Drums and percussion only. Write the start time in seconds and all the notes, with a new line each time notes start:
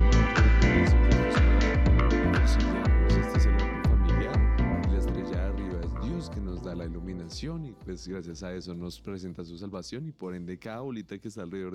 0.12 open hi-hat
0.37 kick, clap
0.62 open hi-hat
0.87 kick
1.12 open hi-hat
1.36 kick, clap
1.61 open hi-hat
1.74 kick
1.86 kick
2.11 open hi-hat
2.35 kick, clap
2.60 open hi-hat
2.85 kick
3.10 open hi-hat
3.35 kick
3.59 open hi-hat
3.84 kick
4.09 open hi-hat
4.34 kick
4.58 open hi-hat
4.84 kick
5.08 open hi-hat
5.33 kick
5.58 open hi-hat
5.71 kick
5.83 kick
6.07 open hi-hat
6.32 kick
6.57 open hi-hat
6.82 kick
7.07 open hi-hat
7.32 kick
7.56 open hi-hat
7.81 kick
8.06 open hi-hat
8.31 kick
8.55 open hi-hat
8.80 kick
9.05 open hi-hat
9.30 kick
9.55 open hi-hat
9.68 kick
9.79 kick
10.04 open hi-hat
10.29 kick